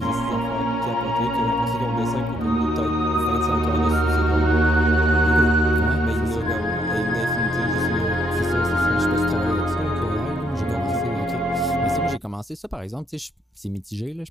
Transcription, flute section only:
0.00 0.34 C6 loud
0.33 2.13 A#5 loud
2.41 3.88 D#6 loud
3.91 4.40 F6 medium
4.42 6.13 F#6 loud
6.40 8.40 G#6 loud
8.43 9.48 F6 loud
9.48 10.21 D#6 medium
10.51 12.19 F5 medium

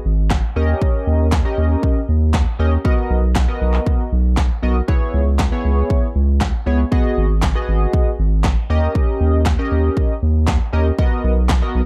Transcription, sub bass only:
0.05 0.42 G#1 medium
0.56 0.74 D#2 medium
1.07 1.44 D#2 medium
1.58 1.76 D#2 medium
2.09 2.45 D#2 medium
2.59 2.78 D#2 medium
3.10 3.47 B1 loud
3.61 3.80 B1 medium
4.12 4.49 B1 medium
4.63 4.81 B1 medium
5.14 5.51 C#2 loud
5.65 5.83 C#2 medium
6.15 6.52 C#2 medium
6.66 6.85 C#2 medium
7.17 7.54 G#1 loud
7.68 7.86 G#1 medium
8.19 8.56 G#1 medium
8.70 8.88 D#2 medium
9.20 9.57 D#2 loud
9.72 9.90 D#2 medium
10.22 10.59 D#2 medium
10.73 10.92 D#2 medium
11.24 11.61 B1 loud
11.75 11.86 B1 medium

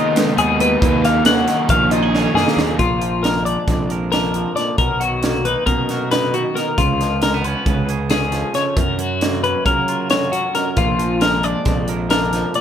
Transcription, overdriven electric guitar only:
0.00 0.79 D#2 medium
0.00 0.14 G#2 medium
0.00 0.15 D#3 medium
0.00 0.16 G#3 medium
0.00 0.15 B3 medium
0.00 0.14 D#4 medium
0.16 0.80 G#2 medium
0.16 0.80 D#3 medium
0.16 0.81 G#3 medium
0.16 0.81 B3 medium
0.16 0.82 D#4 medium
0.80 1.89 D#2 medium
0.80 1.90 A#2 loud
0.80 1.90 D#3 loud
0.80 1.90 F#3 loud
0.80 1.90 A#3 medium
0.80 1.91 D#4 loud
1.90 2.11 D#2 medium
1.90 2.12 A#2 medium
1.90 2.12 D#3 medium
1.90 2.12 F#3 medium
1.90 2.12 A#3 medium
1.90 2.11 D#4 medium
2.12 2.79 D#2 medium
2.12 2.79 A#2 medium
2.12 2.78 D#3 medium
2.12 2.78 F#3 medium
2.12 2.78 A#3 medium
2.12 2.77 D#4 medium

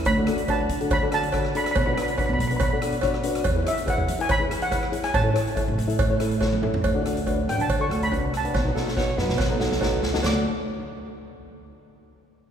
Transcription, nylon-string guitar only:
0.18 0.24 D4 medium
0.18 0.24 F#4 medium
0.18 0.24 A4 medium
0.27 0.41 D4 medium
0.27 0.40 F#4 medium
0.27 0.41 A4 medium
0.49 0.68 D4 medium
0.49 0.68 F#4 medium
0.49 0.68 B4 medium
0.80 0.93 D4 medium
0.80 0.93 F#4 medium
0.80 0.93 A4 medium
1.02 1.08 D4 medium
1.02 1.08 F#4 medium
1.02 1.08 A4 medium
1.12 1.25 D4 medium
1.12 1.25 F#4 medium
1.12 1.25 A4 medium
1.33 1.46 D4 medium
1.33 1.46 F#4 medium
1.33 1.46 A4 medium
1.54 1.74 D4 medium
1.54 1.74 F#4 medium
1.54 1.74 A4 medium
1.87 1.93 D4 medium
1.87 1.93 F#4 medium
1.87 1.93 B4 medium
1.96 2.10 D4 medium
1.96 2.10 F#4 medium
1.96 2.10 B4 medium
2.18 2.37 D4 medium
2.18 2.38 F#4 medium
2.18 2.38 B4 medium
2.50 2.63 D4 medium
2.50 2.63 F#4 medium
2.50 2.63 B4 medium
2.72 2.78 D4 medium
2.72 2.78 F#4 medium
2.72 2.78 A4 medium
2.82 2.95 D4 medium
2.82 2.95 F#4 medium
2.82 2.95 A4 medium
3.03 3.16 D4 medium
3.03 3.16 F#4 medium
3.03 3.16 C#5 medium
3.24 3.43 D4 medium
3.24 3.43 F#4 medium
3.24 3.43 B4 medium
3.55 3.62 E4 medium
3.55 3.62 G#4 medium
3.55 3.62 B4 medium
3.64 3.78 E4 medium
3.64 3.79 G#4 medium
3.64 3.79 C#5 medium
3.86 4.06 E4 medium
3.86 4.06 G#4 medium
3.86 4.06 B4 medium
4.18 4.32 E4 medium
4.18 4.32 G#4 medium
4.18 4.32 B4 medium
4.38 4.46 E4 medium
4.38 4.46 G#4 medium
4.38 4.46 B4 medium
4.49 4.63 E4 medium
4.49 4.63 G#4 medium
4.49 4.63 B4 medium
4.71 4.85 E4 medium
4.71 4.85 G#4 medium
4.71 4.85 B4 medium
4.92 5.12 E4 medium
4.92 5.12 G#4 medium
4.92 5.12 C#5 medium
5.23 5.31 E4 medium
5.23 5.31 A4 medium
5.23 5.31 C#5 medium
5.33 5.48 E4 medium
5.33 5.48 A4 medium
5.33 5.48 C#5 medium
5.55 5.75 E4 medium
5.55 5.75 A4 medium
5.55 5.75 E5 medium
5.87 6.01 E4 medium
5.87 6.01 A4 medium
5.87 6.01 E5 loud
6.10 6.16 E4 medium
6.10 6.16 A4 medium
6.10 6.16 C#5 loud
6.20 6.33 E4 medium
6.20 6.34 A4 medium
6.20 6.34 C#5 medium
6.20 6.40 E5 medium
6.40 6.54 E4 medium
6.40 6.54 A4 medium
6.40 6.55 C#5 medium
6.62 6.82 E4 medium
6.62 6.82 A4 medium
6.62 6.83 C#5 medium
6.62 6.82 E5 medium
6.94 7.01 D4 medium
6.94 7.01 F#4 medium
6.94 7.01 A4 medium
7.05 7.19 D4 medium
7.05 7.19 F#4 medium
7.05 7.19 A4 medium
7.27 7.40 D4 medium
7.27 7.40 F#4 medium
7.27 7.40 B4 medium
7.48 7.67 D4 medium
7.48 7.67 F#4 medium
7.48 7.67 B4 medium
7.79 7.86 D4 medium
7.79 7.86 F#4 medium
7.79 7.86 A4 medium
7.90 8.03 D4 medium
7.90 8.03 F#4 medium
7.90 8.04 A4 medium
8.11 8.31 D4 medium
8.11 8.31 F#4 medium
8.11 8.31 B4 medium
8.44 8.54 D4 medium
8.44 8.54 F#4 medium
8.44 8.54 B4 medium
8.64 8.71 D#4 medium
8.64 8.71 F#4 medium
8.64 8.71 B4 medium
8.75 8.88 D#4 medium
8.75 8.88 F#4 medium
8.75 8.88 A4 medium
8.96 9.10 D#4 medium
8.96 9.10 F#4 medium
8.96 9.10 B4 medium
9.17 9.37 D#4 loud
9.17 9.37 F#4 medium
9.17 9.37 B4 loud
9.49 9.56 D#4 medium
9.49 9.56 F#4 medium
9.49 9.56 B4 loud
9.59 9.73 D#4 medium
9.59 9.73 F#4 medium
9.59 9.73 A4 medium
9.81 10.01 D#4 medium
9.81 10.01 F#4 medium
9.81 10.01 B4 medium
10.13 10.23 D#4 loud
10.13 10.23 F#4 medium
10.13 10.23 A4 loud
10.24 10.44 D4 medium
10.24 10.44 F#4 medium
10.24 10.44 A4 medium

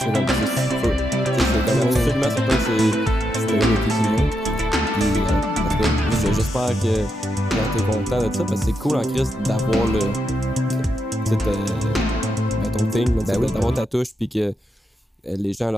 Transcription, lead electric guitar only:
0.00 0.16 G5 loud
0.15 0.29 E5 medium
0.29 0.69 D5 loud
0.70 1.22 D5 loud
1.26 1.78 C5 loud
1.96 2.34 D5 loud
2.37 2.51 C5 medium
2.51 2.92 B4 loud
2.93 3.06 B4 loud
3.07 3.58 A4 loud
3.62 3.91 G4 medium
3.90 6.08 A4 medium

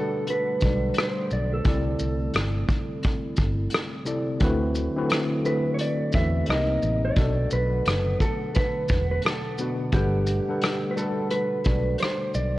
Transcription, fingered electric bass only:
0.63 0.91 B1 loud
1.32 1.60 B1 medium
1.65 1.93 C2 loud
2.00 2.28 C2 medium
2.34 2.63 G1 medium
3.39 3.66 G1 medium
4.41 4.87 D2 loud
6.14 6.42 E2 medium
6.48 6.76 C2 medium
6.83 7.11 A1 medium
7.17 7.45 B1 loud
7.52 7.80 B1 medium
7.87 8.15 F#1 loud
8.90 9.18 E1 medium
9.93 10.39 G1 loud
11.66 11.94 B1 loud
12.35 12.58 B1 medium

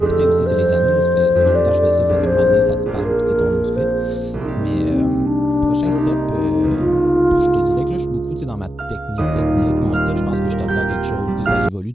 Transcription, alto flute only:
0.09 0.48 A4 medium
0.46 1.56 C5 medium
1.55 2.28 D5 medium
2.26 2.75 C5 medium
3.02 3.78 A#4 medium
3.76 4.13 C5 medium
4.88 5.28 C4 soft
5.26 6.03 D4 medium
6.02 6.78 D#4 medium
6.78 8.36 F4 medium

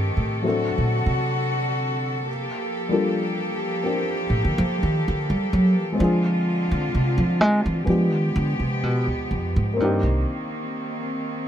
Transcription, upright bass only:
0.00 0.14 G2 medium
0.17 0.73 A2 medium
0.78 1.06 A#2 medium
1.06 2.45 C3 medium
4.30 4.42 A2 medium
4.45 4.58 D3 medium
4.58 4.81 F3 medium
4.83 5.01 D#3 medium
5.08 5.29 D3 medium
5.30 5.52 G3 medium
5.53 5.78 F#3 medium
5.78 5.95 E3 medium
6.00 6.71 F3 medium
6.71 6.89 D3 medium
6.95 7.17 C3 medium
7.18 7.41 F3 medium
7.41 7.63 G#3 medium
7.66 7.83 E3 medium
7.87 8.12 F3 medium
8.12 8.35 D#3 medium
8.36 8.58 D3 medium
8.60 8.83 C3 medium
8.83 9.06 B2 medium
9.07 9.30 D2 soft
9.31 9.53 F2 medium
9.56 9.80 G#2 medium
9.80 10.02 G2 medium
10.03 10.24 C2 medium

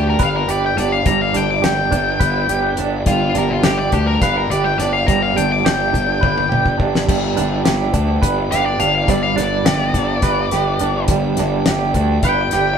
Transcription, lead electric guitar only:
0.09 0.21 A#4 medium
0.23 0.35 F5 medium
0.36 0.49 A#4 medium
0.50 0.63 D5 medium
0.66 0.78 G5 medium
0.77 0.92 D5 medium
0.92 1.06 F5 medium
1.06 1.20 A#5 medium
1.21 1.37 F5 medium
1.37 1.50 G5 medium
1.50 1.64 D6 medium
1.64 2.75 G5 loud
3.07 3.35 F4 loud
3.38 3.51 A#4 medium
3.50 3.63 F4 medium
3.63 3.78 G4 medium
3.78 3.92 D5 medium
3.93 4.07 G4 medium
4.07 4.21 A#4 medium
4.22 4.36 F5 medium
4.37 4.50 A#4 medium
4.50 4.64 D5 medium
4.64 4.79 G5 medium
4.78 4.93 D5 medium
4.93 5.07 F5 medium
5.07 5.21 A#5 medium
5.22 5.36 F5 medium
5.36 5.50 G5 medium
5.52 5.65 D6 medium
5.65 6.77 G5 medium
8.52 8.65 F5 loud
8.66 8.80 D5 medium
8.80 8.94 F5 medium
8.95 9.10 F5 medium
9.10 9.23 D5 medium
9.23 9.36 F5 medium
9.36 11.05 D5 loud
12.24 12.77 G5 medium

